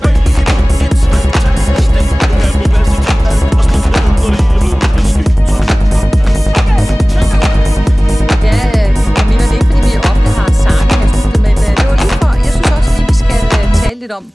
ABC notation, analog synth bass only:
X:1
M:4/4
L:1/16
Q:1/4=138
K:G#m
V:1 name="Analog synth bass" clef=bass
z C,, C,, C,, z C,, C,, C,, z C,, C,, C,, z C,, G,,, C,, | z C,, C,, C,, z C,, C,, C,, z C,, C,, C,, z C,, G,,, C,, | z C,, C,, C,, z C,, C,, C,, z C,, C,, C,, z C,, G,,, C,, | z G,,, G,,, G,,, z G,,, G,,, G,,, z G,,, G,,, G,,, z G,,, G,, G,,, |
z G,,, G,,, G,,, z G,,, G,,, G,,, z G,,, G,,, G,,, z G,,, G,, G,,, | z G,,, G,,, G,,, z G,,, G,,, G,,, z G,,, G,,, G,,, z G,,, G,, G,,, | z G,,, G,,, G,,, z G,,, G,,, G,,, z G,,, G,,, A,,, z G,,, G,,, F,,, | z E,,, E,,, E,,, z E,,, E,,, E,,, z E,,, E,,, E,,, z E,,, E,, E,,, |]